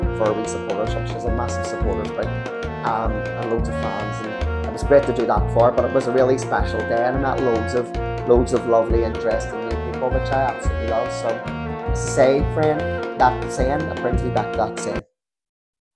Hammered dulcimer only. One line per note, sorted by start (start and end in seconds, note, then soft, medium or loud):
0.00 0.23 F3 medium
0.24 0.65 F3 medium
0.24 0.40 A#3 medium
0.24 0.40 C#4 medium
0.24 0.41 F4 medium
0.66 1.07 F3 medium
0.66 0.81 A#3 soft
0.66 0.81 C#4 medium
0.66 0.81 F4 medium
1.08 1.45 F3 medium
1.08 1.23 A#3 medium
1.08 1.23 C#4 medium
1.08 1.24 F4 medium
1.46 1.61 F3 medium
1.46 1.60 A#3 medium
1.46 1.61 C#4 soft
1.46 1.61 F4 medium
1.62 1.86 F3 medium
1.62 1.77 A#3 medium
1.62 1.77 C#4 medium
1.62 1.78 F4 medium
2.04 2.43 F#3 medium
2.04 2.18 A#3 medium
2.04 2.19 D#4 medium
2.04 2.19 F#4 medium
2.45 2.85 F#3 medium
2.45 2.60 A#3 medium
2.45 2.60 D#4 medium
2.45 2.60 F#4 medium
2.86 3.21 F#3 medium
2.86 3.01 A#3 medium
2.86 3.01 D#4 medium
2.86 3.02 F#4 medium
3.23 3.39 F#3 soft
3.23 3.38 A#3 medium
3.23 3.38 D#4 medium
3.23 3.38 F#4 medium
3.40 3.79 F#3 medium
3.40 3.55 A#3 medium
3.40 3.55 D#4 medium
3.40 3.55 F#4 medium
3.80 4.20 F#3 medium
3.80 3.95 A#3 medium
3.80 3.96 D#4 medium
3.80 3.96 F#4 medium
4.21 4.62 F#3 medium
4.21 4.37 A#3 medium
4.21 4.37 D#4 medium
4.21 4.37 F#4 medium
4.63 4.99 F#3 medium
4.63 4.78 A#3 medium
4.63 4.78 D#4 medium
4.63 4.78 F#4 medium
5.00 5.17 F#3 medium
5.00 5.15 A#3 medium
5.00 5.16 D#4 medium
5.00 5.16 F#4 medium
5.19 5.41 F#3 medium
5.19 5.33 A#3 medium
5.19 5.33 D#4 medium
5.19 5.33 F#4 medium
5.58 5.99 F3 medium
5.58 5.73 A#3 medium
5.58 5.74 C#4 medium
5.58 5.74 F4 medium
6.00 6.41 F3 medium
6.00 6.15 A#3 medium
6.00 6.15 C#4 medium
6.00 6.16 F4 medium
6.42 6.78 F3 medium
6.42 6.56 A#3 medium
6.42 6.56 C#4 medium
6.42 6.56 F4 medium
6.79 6.94 F3 medium
6.79 6.93 A#3 medium
6.79 6.93 C#4 medium
6.79 6.93 F4 medium
6.95 7.35 F3 medium
6.95 7.10 A#3 medium
6.95 7.10 C#4 medium
6.95 7.10 F4 medium
7.36 7.76 F3 medium
7.36 7.50 A#3 medium
7.36 7.51 C#4 soft
7.36 7.51 F4 medium
7.77 8.16 F3 medium
7.77 7.91 A#3 medium
7.77 7.91 C#4 medium
7.77 7.92 F4 medium
8.17 8.54 F3 medium
8.17 8.32 A#3 medium
8.17 8.33 C#4 medium
8.17 8.33 F4 medium
8.55 8.70 F3 soft
8.55 8.69 A#3 soft
8.55 8.69 C#4 medium
8.55 8.70 F4 medium
8.71 8.94 F3 medium
8.71 8.85 A#3 medium
8.71 8.86 C#4 medium
8.71 8.86 F4 medium
9.11 9.52 F#3 medium
9.11 9.26 A#3 medium
9.11 9.27 D#4 medium
9.11 9.27 F#4 medium
9.53 9.91 F#3 medium
9.53 9.67 A#3 medium
9.53 9.67 D#4 medium
9.53 9.68 F#4 medium
9.92 10.29 F#3 medium
9.92 10.07 A#3 medium
9.92 10.07 D#4 medium
9.92 10.08 F#4 medium
10.30 10.46 F#3 medium
10.30 10.44 A#3 medium
10.30 10.45 D#4 medium
10.30 10.45 F#4 medium
10.47 10.85 F#3 medium
10.47 10.61 A#3 medium
10.47 10.61 D#4 medium
10.47 10.62 F#4 medium
10.86 11.25 F#3 medium
10.86 11.01 A#3 medium
10.86 11.01 D#4 medium
10.86 11.02 F#4 medium
11.26 11.68 F#3 medium
11.26 11.42 A#3 medium
11.26 11.42 D#4 soft
11.26 11.42 F#4 medium
11.69 12.04 F#3 medium
11.69 11.83 A#3 medium
11.69 11.83 D#4 medium
11.69 11.83 F#4 medium
12.06 12.22 F#3 medium
12.06 12.20 A#3 medium
12.06 12.20 D#4 medium
12.06 12.20 F#4 medium
12.23 12.44 F#3 medium
12.23 12.36 A#3 medium
12.23 12.37 D#4 medium
12.23 12.36 F#4 medium
12.62 13.01 F3 medium
12.62 12.76 A#3 medium
12.62 12.76 C#4 medium
12.62 12.77 F4 medium
13.02 13.41 F3 medium
13.02 13.16 A#3 medium
13.02 13.17 C#4 medium
13.02 13.17 F4 medium
13.42 13.79 F3 medium
13.42 13.57 A#3 medium
13.42 13.57 C#4 medium
13.42 13.57 F4 medium
13.80 13.95 F3 medium
13.80 13.94 A#3 medium
13.80 13.94 C#4 medium
13.80 13.95 F4 medium
13.96 14.34 F3 medium
13.96 14.10 A#3 medium
13.96 14.11 C#4 medium
13.96 14.11 F4 medium
14.35 14.76 F3 medium
14.35 14.50 A#3 medium
14.35 14.50 C#4 medium
14.35 14.50 F4 medium
14.77 14.99 F3 medium
14.77 14.91 A#3 medium
14.77 14.91 C#4 medium
14.77 14.91 F4 medium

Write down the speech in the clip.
for a wee supporters. So she's a massive supporters group, um, and loads of fans, and it was great to do that for. Her, but it was a really special day, and I met loads of loads of lovely, interesting new people, which I absolutely love. So, as I say, friend, that saying it brings me back that saying: